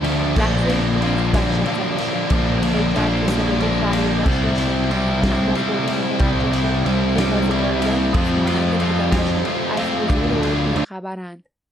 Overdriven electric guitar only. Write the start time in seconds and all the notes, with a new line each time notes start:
Already playing: D3
0.04 F3 A3 D4
0.35 A#2 D3 F3 A#3 D4
0.67 F3 A#3 D4
1.00 D3 F3 A#3 D4
1.33 F3 A#3 D4
1.65 D3 F3 A#3 D4
1.98 F3 A#3 D4
2.32 A#2 D3 F3 A#3 D4
2.62 F3 A#3 D4
2.95 D3 F3 A#3 D4
3.28 F3 A#3 D4
3.60 D3 F3 A#3 D4
3.92 F3 A#3 D4
4.24 C3 G3 C4 E4
4.58 G3 C4 E4
4.90 C3 G3 C4 E4
5.22 G3 C4 E4
5.55 C3 G3 C4 E4
5.88 G3 C4 E4
6.21 C3 G3 C4 E4
6.52 G3 C4 E4
6.84 C3 G3 C4 E4
7.16 G3 C4 E4
7.49 C3 G3 C4 E4
7.81 G3 C4 E4
8.13 F3 A3 C4 F4
8.46 A3 C4 F4
8.79 F3 A3 C4 F4
9.11 A3 C4 F4
9.45 F3 A3 C4 F4
9.78 A3 C4 F4
10.08 D3 A3 D4 F4
10.42 A3 D4 F4
10.76 D3 A3 D4 F4